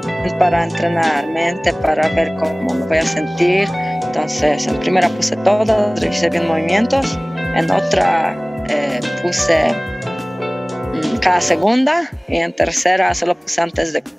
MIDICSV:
0, 0, Header, 1, 7, 480
1, 0, Start_track
1, 0, Tempo, 665188
1, 30, Time_signature, 12, 3, 24, 8
1, 8392, End_track
2, 0, Start_track
2, 0, Title_t, "Lead electric guitar"
2, 0, Program_c, 0, 29
2, 60, Note_on_c, 0, 76, 66
2, 278, Note_off_c, 0, 76, 0
2, 304, Note_on_c, 0, 81, 64
2, 520, Note_off_c, 0, 81, 0
2, 541, Note_on_c, 0, 81, 66
2, 758, Note_off_c, 0, 81, 0
2, 770, Note_on_c, 0, 81, 76
2, 1225, Note_off_c, 0, 81, 0
2, 1482, Note_on_c, 0, 76, 79
2, 2174, Note_off_c, 0, 76, 0
2, 2217, Note_on_c, 0, 79, 67
2, 2436, Note_off_c, 0, 79, 0
2, 2448, Note_on_c, 0, 79, 71
2, 2672, Note_off_c, 0, 79, 0
2, 2699, Note_on_c, 0, 78, 66
2, 4095, Note_off_c, 0, 78, 0
2, 5080, Note_on_c, 0, 69, 80
2, 5308, Note_off_c, 0, 69, 0
2, 5321, Note_on_c, 0, 72, 71
2, 5549, Note_off_c, 0, 72, 0
2, 5574, Note_on_c, 0, 74, 53
2, 5795, Note_off_c, 0, 74, 0
2, 5807, Note_on_c, 0, 76, 83
2, 6498, Note_off_c, 0, 76, 0
2, 6531, Note_on_c, 0, 72, 74
2, 6754, Note_off_c, 0, 72, 0
2, 6774, Note_on_c, 0, 74, 67
2, 6996, Note_off_c, 0, 74, 0
2, 7016, Note_on_c, 0, 72, 69
2, 7237, Note_off_c, 0, 72, 0
2, 7265, Note_on_c, 0, 69, 73
2, 7481, Note_off_c, 0, 69, 0
2, 7518, Note_on_c, 0, 69, 74
2, 8392, Note_off_c, 0, 69, 0
2, 8392, End_track
3, 0, Start_track
3, 0, Title_t, "Electric slide guitar"
3, 0, Program_c, 1, 29
3, 3416, Note_on_c, 1, 69, 80
3, 3636, Note_off_c, 1, 69, 0
3, 3636, Note_on_c, 1, 72, 75
3, 4331, Note_off_c, 1, 72, 0
3, 4355, Note_on_c, 1, 74, 71
3, 4585, Note_off_c, 1, 74, 0
3, 4610, Note_on_c, 1, 74, 74
3, 4950, Note_off_c, 1, 74, 0
3, 8392, End_track
4, 0, Start_track
4, 0, Title_t, "Grand piano"
4, 0, Program_c, 2, 0
4, 30, Note_on_c, 2, 71, 54
4, 33, Note_on_c, 2, 73, 54
4, 33, Note_on_c, 2, 81, 62
4, 34, Note_on_c, 2, 67, 61
4, 210, Note_off_c, 2, 71, 0
4, 212, Note_off_c, 2, 67, 0
4, 212, Note_off_c, 2, 73, 0
4, 212, Note_off_c, 2, 81, 0
4, 265, Note_on_c, 2, 71, 46
4, 269, Note_on_c, 2, 67, 49
4, 273, Note_on_c, 2, 73, 45
4, 276, Note_on_c, 2, 78, 53
4, 448, Note_off_c, 2, 71, 0
4, 449, Note_off_c, 2, 67, 0
4, 452, Note_off_c, 2, 73, 0
4, 453, Note_off_c, 2, 78, 0
4, 515, Note_on_c, 2, 67, 46
4, 516, Note_on_c, 2, 71, 46
4, 519, Note_on_c, 2, 73, 43
4, 521, Note_on_c, 2, 79, 49
4, 692, Note_off_c, 2, 67, 0
4, 693, Note_off_c, 2, 71, 0
4, 694, Note_off_c, 2, 73, 0
4, 696, Note_off_c, 2, 79, 0
4, 757, Note_on_c, 2, 67, 47
4, 760, Note_on_c, 2, 71, 43
4, 762, Note_on_c, 2, 78, 52
4, 765, Note_on_c, 2, 73, 44
4, 933, Note_off_c, 2, 67, 0
4, 935, Note_off_c, 2, 71, 0
4, 936, Note_off_c, 2, 78, 0
4, 937, Note_off_c, 2, 73, 0
4, 996, Note_on_c, 2, 67, 44
4, 997, Note_on_c, 2, 71, 43
4, 998, Note_on_c, 2, 73, 42
4, 999, Note_on_c, 2, 81, 50
4, 1173, Note_off_c, 2, 67, 0
4, 1173, Note_off_c, 2, 71, 0
4, 1174, Note_off_c, 2, 73, 0
4, 1174, Note_off_c, 2, 81, 0
4, 1233, Note_on_c, 2, 67, 47
4, 1236, Note_on_c, 2, 73, 46
4, 1237, Note_on_c, 2, 71, 46
4, 1241, Note_on_c, 2, 78, 52
4, 1411, Note_off_c, 2, 67, 0
4, 1413, Note_off_c, 2, 71, 0
4, 1413, Note_off_c, 2, 73, 0
4, 1415, Note_off_c, 2, 78, 0
4, 1469, Note_on_c, 2, 67, 43
4, 1472, Note_on_c, 2, 71, 42
4, 1473, Note_on_c, 2, 73, 40
4, 1473, Note_on_c, 2, 78, 46
4, 1649, Note_off_c, 2, 67, 0
4, 1651, Note_off_c, 2, 71, 0
4, 1651, Note_off_c, 2, 73, 0
4, 1651, Note_off_c, 2, 78, 0
4, 1698, Note_on_c, 2, 78, 49
4, 1700, Note_on_c, 2, 73, 41
4, 1702, Note_on_c, 2, 71, 45
4, 1703, Note_on_c, 2, 67, 47
4, 1884, Note_off_c, 2, 78, 0
4, 1885, Note_off_c, 2, 73, 0
4, 1886, Note_off_c, 2, 67, 0
4, 1886, Note_off_c, 2, 71, 0
4, 1944, Note_on_c, 2, 67, 44
4, 1947, Note_on_c, 2, 71, 43
4, 1949, Note_on_c, 2, 73, 46
4, 1951, Note_on_c, 2, 76, 53
4, 2127, Note_off_c, 2, 67, 0
4, 2128, Note_off_c, 2, 71, 0
4, 2129, Note_off_c, 2, 73, 0
4, 2130, Note_off_c, 2, 76, 0
4, 2179, Note_on_c, 2, 67, 46
4, 2179, Note_on_c, 2, 79, 54
4, 2183, Note_on_c, 2, 71, 39
4, 2185, Note_on_c, 2, 73, 41
4, 2364, Note_off_c, 2, 67, 0
4, 2364, Note_off_c, 2, 79, 0
4, 2366, Note_off_c, 2, 71, 0
4, 2367, Note_off_c, 2, 73, 0
4, 2414, Note_on_c, 2, 67, 43
4, 2415, Note_on_c, 2, 71, 39
4, 2418, Note_on_c, 2, 78, 47
4, 2421, Note_on_c, 2, 73, 42
4, 2601, Note_off_c, 2, 67, 0
4, 2602, Note_off_c, 2, 71, 0
4, 2604, Note_off_c, 2, 78, 0
4, 2605, Note_off_c, 2, 73, 0
4, 2658, Note_on_c, 2, 73, 43
4, 2661, Note_on_c, 2, 67, 45
4, 2661, Note_on_c, 2, 71, 40
4, 2664, Note_on_c, 2, 81, 51
4, 2844, Note_off_c, 2, 73, 0
4, 2845, Note_off_c, 2, 67, 0
4, 2845, Note_off_c, 2, 71, 0
4, 2847, Note_off_c, 2, 81, 0
4, 2895, Note_on_c, 2, 72, 50
4, 2897, Note_on_c, 2, 71, 53
4, 2899, Note_on_c, 2, 66, 58
4, 2899, Note_on_c, 2, 76, 59
4, 3082, Note_off_c, 2, 72, 0
4, 3083, Note_off_c, 2, 71, 0
4, 3084, Note_off_c, 2, 66, 0
4, 3084, Note_off_c, 2, 76, 0
4, 3141, Note_on_c, 2, 71, 43
4, 3141, Note_on_c, 2, 72, 43
4, 3142, Note_on_c, 2, 66, 49
4, 3143, Note_on_c, 2, 78, 48
4, 3325, Note_off_c, 2, 71, 0
4, 3325, Note_off_c, 2, 72, 0
4, 3326, Note_off_c, 2, 66, 0
4, 3326, Note_off_c, 2, 78, 0
4, 3365, Note_on_c, 2, 66, 58
4, 3366, Note_on_c, 2, 71, 55
4, 3371, Note_on_c, 2, 72, 50
4, 3376, Note_on_c, 2, 76, 61
4, 3557, Note_off_c, 2, 66, 0
4, 3557, Note_off_c, 2, 71, 0
4, 3560, Note_off_c, 2, 72, 0
4, 3563, Note_off_c, 2, 76, 0
4, 3610, Note_on_c, 2, 66, 55
4, 3610, Note_on_c, 2, 71, 51
4, 3614, Note_on_c, 2, 76, 62
4, 3621, Note_on_c, 2, 72, 52
4, 3799, Note_off_c, 2, 71, 0
4, 3800, Note_off_c, 2, 66, 0
4, 3801, Note_off_c, 2, 76, 0
4, 3805, Note_off_c, 2, 72, 0
4, 3867, Note_on_c, 2, 72, 50
4, 3870, Note_on_c, 2, 66, 55
4, 3873, Note_on_c, 2, 71, 51
4, 3874, Note_on_c, 2, 76, 59
4, 4048, Note_off_c, 2, 72, 0
4, 4050, Note_off_c, 2, 66, 0
4, 4051, Note_off_c, 2, 71, 0
4, 4052, Note_off_c, 2, 76, 0
4, 4106, Note_on_c, 2, 76, 63
4, 4113, Note_on_c, 2, 71, 47
4, 4114, Note_on_c, 2, 66, 60
4, 4115, Note_on_c, 2, 72, 48
4, 4288, Note_off_c, 2, 76, 0
4, 4291, Note_off_c, 2, 71, 0
4, 4292, Note_off_c, 2, 66, 0
4, 4292, Note_off_c, 2, 72, 0
4, 4348, Note_on_c, 2, 66, 52
4, 4351, Note_on_c, 2, 78, 56
4, 4352, Note_on_c, 2, 71, 49
4, 4355, Note_on_c, 2, 72, 50
4, 4529, Note_off_c, 2, 66, 0
4, 4530, Note_off_c, 2, 78, 0
4, 4531, Note_off_c, 2, 71, 0
4, 4532, Note_off_c, 2, 72, 0
4, 4588, Note_on_c, 2, 72, 52
4, 4589, Note_on_c, 2, 66, 55
4, 4591, Note_on_c, 2, 76, 58
4, 4592, Note_on_c, 2, 71, 49
4, 4769, Note_off_c, 2, 66, 0
4, 4769, Note_off_c, 2, 72, 0
4, 4770, Note_off_c, 2, 76, 0
4, 4771, Note_off_c, 2, 71, 0
4, 4828, Note_on_c, 2, 66, 60
4, 4828, Note_on_c, 2, 76, 65
4, 4831, Note_on_c, 2, 72, 48
4, 4834, Note_on_c, 2, 71, 52
4, 5009, Note_off_c, 2, 66, 0
4, 5009, Note_off_c, 2, 76, 0
4, 5010, Note_off_c, 2, 72, 0
4, 5012, Note_off_c, 2, 71, 0
4, 5066, Note_on_c, 2, 76, 51
4, 5067, Note_on_c, 2, 66, 49
4, 5067, Note_on_c, 2, 72, 44
4, 5070, Note_on_c, 2, 71, 44
4, 5248, Note_off_c, 2, 66, 0
4, 5248, Note_off_c, 2, 72, 0
4, 5248, Note_off_c, 2, 76, 0
4, 5250, Note_off_c, 2, 71, 0
4, 5304, Note_on_c, 2, 66, 46
4, 5306, Note_on_c, 2, 76, 51
4, 5311, Note_on_c, 2, 72, 40
4, 5312, Note_on_c, 2, 71, 43
4, 5487, Note_off_c, 2, 66, 0
4, 5488, Note_off_c, 2, 76, 0
4, 5490, Note_off_c, 2, 72, 0
4, 5491, Note_off_c, 2, 71, 0
4, 5552, Note_on_c, 2, 66, 45
4, 5554, Note_on_c, 2, 71, 45
4, 5555, Note_on_c, 2, 74, 52
4, 5556, Note_on_c, 2, 72, 45
4, 5731, Note_off_c, 2, 66, 0
4, 5732, Note_off_c, 2, 71, 0
4, 5732, Note_off_c, 2, 74, 0
4, 5733, Note_off_c, 2, 72, 0
4, 5801, Note_on_c, 2, 71, 55
4, 5803, Note_on_c, 2, 66, 57
4, 5803, Note_on_c, 2, 72, 54
4, 5806, Note_on_c, 2, 76, 66
4, 5976, Note_off_c, 2, 66, 0
4, 5976, Note_off_c, 2, 71, 0
4, 5977, Note_off_c, 2, 72, 0
4, 5978, Note_off_c, 2, 76, 0
4, 6033, Note_on_c, 2, 72, 44
4, 6037, Note_on_c, 2, 71, 41
4, 6037, Note_on_c, 2, 76, 50
4, 6038, Note_on_c, 2, 66, 46
4, 6212, Note_off_c, 2, 72, 0
4, 6213, Note_off_c, 2, 76, 0
4, 6214, Note_off_c, 2, 66, 0
4, 6214, Note_off_c, 2, 71, 0
4, 6276, Note_on_c, 2, 66, 51
4, 6277, Note_on_c, 2, 74, 57
4, 6279, Note_on_c, 2, 72, 42
4, 6280, Note_on_c, 2, 71, 44
4, 6453, Note_off_c, 2, 66, 0
4, 6454, Note_off_c, 2, 74, 0
4, 6455, Note_off_c, 2, 71, 0
4, 6455, Note_off_c, 2, 72, 0
4, 6512, Note_on_c, 2, 72, 44
4, 6513, Note_on_c, 2, 71, 43
4, 6519, Note_on_c, 2, 66, 46
4, 6520, Note_on_c, 2, 74, 52
4, 6691, Note_off_c, 2, 72, 0
4, 6692, Note_off_c, 2, 71, 0
4, 6695, Note_off_c, 2, 66, 0
4, 6695, Note_off_c, 2, 74, 0
4, 6755, Note_on_c, 2, 71, 44
4, 6756, Note_on_c, 2, 66, 47
4, 6756, Note_on_c, 2, 74, 50
4, 6762, Note_on_c, 2, 72, 45
4, 6933, Note_off_c, 2, 66, 0
4, 6933, Note_off_c, 2, 71, 0
4, 6933, Note_off_c, 2, 74, 0
4, 6936, Note_off_c, 2, 72, 0
4, 6998, Note_on_c, 2, 76, 55
4, 7000, Note_on_c, 2, 72, 44
4, 7004, Note_on_c, 2, 71, 42
4, 7006, Note_on_c, 2, 66, 46
4, 7175, Note_off_c, 2, 72, 0
4, 7175, Note_off_c, 2, 76, 0
4, 7178, Note_off_c, 2, 66, 0
4, 7178, Note_off_c, 2, 71, 0
4, 7235, Note_on_c, 2, 72, 43
4, 7235, Note_on_c, 2, 76, 49
4, 7236, Note_on_c, 2, 66, 43
4, 7242, Note_on_c, 2, 71, 43
4, 7413, Note_off_c, 2, 72, 0
4, 7413, Note_off_c, 2, 76, 0
4, 7414, Note_off_c, 2, 66, 0
4, 7417, Note_off_c, 2, 71, 0
4, 7491, Note_on_c, 2, 72, 45
4, 7492, Note_on_c, 2, 74, 54
4, 7493, Note_on_c, 2, 66, 50
4, 7493, Note_on_c, 2, 71, 43
4, 7661, Note_off_c, 2, 72, 0
4, 7662, Note_off_c, 2, 66, 0
4, 7662, Note_off_c, 2, 71, 0
4, 7662, Note_off_c, 2, 74, 0
4, 7724, Note_on_c, 2, 66, 51
4, 7731, Note_on_c, 2, 71, 45
4, 7731, Note_on_c, 2, 76, 54
4, 7735, Note_on_c, 2, 72, 46
4, 7898, Note_off_c, 2, 66, 0
4, 7901, Note_off_c, 2, 71, 0
4, 7902, Note_off_c, 2, 76, 0
4, 7903, Note_off_c, 2, 72, 0
4, 7964, Note_on_c, 2, 76, 51
4, 7965, Note_on_c, 2, 71, 44
4, 7965, Note_on_c, 2, 72, 42
4, 7967, Note_on_c, 2, 66, 49
4, 8138, Note_off_c, 2, 76, 0
4, 8139, Note_off_c, 2, 66, 0
4, 8139, Note_off_c, 2, 71, 0
4, 8139, Note_off_c, 2, 72, 0
4, 8195, Note_on_c, 2, 72, 51
4, 8196, Note_on_c, 2, 71, 50
4, 8197, Note_on_c, 2, 66, 57
4, 8201, Note_on_c, 2, 74, 63
4, 8374, Note_off_c, 2, 71, 0
4, 8374, Note_off_c, 2, 72, 0
4, 8375, Note_off_c, 2, 66, 0
4, 8377, Note_off_c, 2, 74, 0
4, 8392, End_track
5, 0, Start_track
5, 0, Title_t, "Tonewheel organ"
5, 0, Program_c, 3, 16
5, 13, Note_on_c, 3, 60, 55
5, 15, Note_on_c, 3, 67, 56
5, 17, Note_on_c, 3, 62, 54
5, 28, Note_on_c, 3, 56, 55
5, 234, Note_off_c, 3, 67, 0
5, 238, Note_on_c, 3, 61, 59
5, 243, Note_on_c, 3, 59, 56
5, 243, Note_on_c, 3, 64, 57
5, 243, Note_on_c, 3, 67, 58
5, 262, Note_off_c, 3, 60, 0
5, 263, Note_off_c, 3, 62, 0
5, 269, Note_off_c, 3, 56, 0
5, 2867, Note_off_c, 3, 61, 0
5, 2869, Note_off_c, 3, 59, 0
5, 2869, Note_off_c, 3, 64, 0
5, 2869, Note_off_c, 3, 67, 0
5, 2898, Note_on_c, 3, 64, 61
5, 2898, Note_on_c, 3, 66, 57
5, 2902, Note_on_c, 3, 57, 60
5, 2909, Note_on_c, 3, 60, 59
5, 5756, Note_off_c, 3, 64, 0
5, 5756, Note_off_c, 3, 66, 0
5, 5757, Note_off_c, 3, 57, 0
5, 5761, Note_off_c, 3, 60, 0
5, 5784, Note_on_c, 3, 60, 60
5, 5784, Note_on_c, 3, 64, 57
5, 5787, Note_on_c, 3, 66, 54
5, 5789, Note_on_c, 3, 72, 59
5, 8392, Note_off_c, 3, 60, 0
5, 8392, Note_off_c, 3, 64, 0
5, 8392, Note_off_c, 3, 66, 0
5, 8392, Note_off_c, 3, 72, 0
5, 8392, End_track
6, 0, Start_track
6, 0, Title_t, "Fingered electric bass"
6, 0, Program_c, 4, 33
6, 24, Note_on_c, 4, 33, 73
6, 725, Note_off_c, 4, 33, 0
6, 745, Note_on_c, 4, 37, 76
6, 1445, Note_off_c, 4, 37, 0
6, 1461, Note_on_c, 4, 42, 69
6, 2163, Note_off_c, 4, 42, 0
6, 2175, Note_on_c, 4, 40, 79
6, 2880, Note_off_c, 4, 40, 0
6, 2904, Note_on_c, 4, 38, 61
6, 3605, Note_off_c, 4, 38, 0
6, 3626, Note_on_c, 4, 45, 77
6, 4326, Note_off_c, 4, 45, 0
6, 4342, Note_on_c, 4, 42, 69
6, 5044, Note_off_c, 4, 42, 0
6, 5066, Note_on_c, 4, 40, 76
6, 5767, Note_off_c, 4, 40, 0
6, 5782, Note_on_c, 4, 38, 67
6, 6485, Note_off_c, 4, 38, 0
6, 6512, Note_on_c, 4, 36, 80
6, 7210, Note_off_c, 4, 36, 0
6, 7231, Note_on_c, 4, 35, 78
6, 7930, Note_off_c, 4, 35, 0
6, 7953, Note_on_c, 4, 31, 81
6, 8392, Note_off_c, 4, 31, 0
6, 8392, End_track
7, 0, Start_track
7, 0, Title_t, "Drums"
7, 20, Note_on_c, 9, 42, 59
7, 23, Note_on_c, 9, 36, 90
7, 92, Note_off_c, 9, 42, 0
7, 96, Note_off_c, 9, 36, 0
7, 505, Note_on_c, 9, 42, 51
7, 577, Note_off_c, 9, 42, 0
7, 743, Note_on_c, 9, 42, 71
7, 753, Note_on_c, 9, 38, 92
7, 815, Note_off_c, 9, 42, 0
7, 825, Note_off_c, 9, 38, 0
7, 1225, Note_on_c, 9, 36, 60
7, 1227, Note_on_c, 9, 42, 48
7, 1297, Note_off_c, 9, 36, 0
7, 1299, Note_off_c, 9, 42, 0
7, 1465, Note_on_c, 9, 42, 63
7, 1466, Note_on_c, 9, 36, 93
7, 1537, Note_off_c, 9, 42, 0
7, 1538, Note_off_c, 9, 36, 0
7, 1942, Note_on_c, 9, 42, 55
7, 2014, Note_off_c, 9, 42, 0
7, 2173, Note_on_c, 9, 42, 68
7, 2183, Note_on_c, 9, 38, 86
7, 2245, Note_off_c, 9, 42, 0
7, 2255, Note_off_c, 9, 38, 0
7, 2657, Note_on_c, 9, 42, 50
7, 2662, Note_on_c, 9, 36, 61
7, 2730, Note_off_c, 9, 42, 0
7, 2734, Note_off_c, 9, 36, 0
7, 2899, Note_on_c, 9, 42, 69
7, 2903, Note_on_c, 9, 36, 83
7, 2971, Note_off_c, 9, 42, 0
7, 2975, Note_off_c, 9, 36, 0
7, 3381, Note_on_c, 9, 42, 49
7, 3453, Note_off_c, 9, 42, 0
7, 3620, Note_on_c, 9, 42, 65
7, 3630, Note_on_c, 9, 38, 90
7, 3693, Note_off_c, 9, 42, 0
7, 3703, Note_off_c, 9, 38, 0
7, 4101, Note_on_c, 9, 42, 50
7, 4173, Note_off_c, 9, 42, 0
7, 4345, Note_on_c, 9, 36, 82
7, 4346, Note_on_c, 9, 42, 64
7, 4417, Note_off_c, 9, 36, 0
7, 4418, Note_off_c, 9, 42, 0
7, 4828, Note_on_c, 9, 42, 52
7, 4900, Note_off_c, 9, 42, 0
7, 5068, Note_on_c, 9, 42, 60
7, 5078, Note_on_c, 9, 38, 80
7, 5140, Note_off_c, 9, 42, 0
7, 5150, Note_off_c, 9, 38, 0
7, 5544, Note_on_c, 9, 42, 52
7, 5546, Note_on_c, 9, 36, 67
7, 5616, Note_off_c, 9, 42, 0
7, 5618, Note_off_c, 9, 36, 0
7, 5780, Note_on_c, 9, 42, 74
7, 5786, Note_on_c, 9, 36, 82
7, 5852, Note_off_c, 9, 42, 0
7, 5858, Note_off_c, 9, 36, 0
7, 6268, Note_on_c, 9, 42, 54
7, 6341, Note_off_c, 9, 42, 0
7, 6508, Note_on_c, 9, 42, 67
7, 6518, Note_on_c, 9, 38, 89
7, 6580, Note_off_c, 9, 42, 0
7, 6590, Note_off_c, 9, 38, 0
7, 6993, Note_on_c, 9, 42, 52
7, 7065, Note_off_c, 9, 42, 0
7, 7231, Note_on_c, 9, 42, 68
7, 7232, Note_on_c, 9, 36, 87
7, 7303, Note_off_c, 9, 42, 0
7, 7305, Note_off_c, 9, 36, 0
7, 7715, Note_on_c, 9, 42, 51
7, 7788, Note_off_c, 9, 42, 0
7, 7956, Note_on_c, 9, 42, 61
7, 7967, Note_on_c, 9, 38, 92
7, 8029, Note_off_c, 9, 42, 0
7, 8039, Note_off_c, 9, 38, 0
7, 8392, End_track
0, 0, End_of_file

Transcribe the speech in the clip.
para entrenar mente, para ver cómo me voy a sentir. Entonces, en primera puse todas, revisé bien movimientos. En otra eh, puse mm, cada segunda y en tercera solo puse antes de